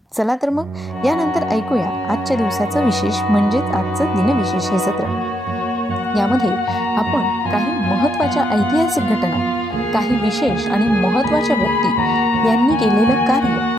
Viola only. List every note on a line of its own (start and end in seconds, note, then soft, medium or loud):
0.91 1.63 C#4 soft
1.65 2.33 C#4 soft
2.35 2.70 C#4 soft
2.70 3.06 D#4 soft
3.08 3.82 D#4 soft
3.83 4.62 D#4 soft
4.64 5.04 D#4 soft
5.05 5.46 A#3 soft
5.47 5.89 A#3 soft
5.89 6.28 A#3 soft
6.29 6.66 A#3 soft
6.68 7.05 A#3 soft
7.06 7.44 A#3 soft
7.45 7.83 B3 soft
7.83 8.21 B3 soft
8.22 8.58 B3 soft
8.59 8.95 B3 soft
8.96 9.33 B3 soft
9.34 9.72 B3 soft
9.73 10.10 A#3 soft
10.11 10.48 A#3 soft
10.49 10.86 A#3 soft
10.87 11.23 A#3 soft
11.23 11.60 A#3 soft
11.61 11.96 A#3 soft
11.97 12.33 A#3 soft
12.34 12.69 A#3 soft
12.70 13.06 A#3 soft
13.07 13.41 A#3 soft
13.42 13.78 A#3 soft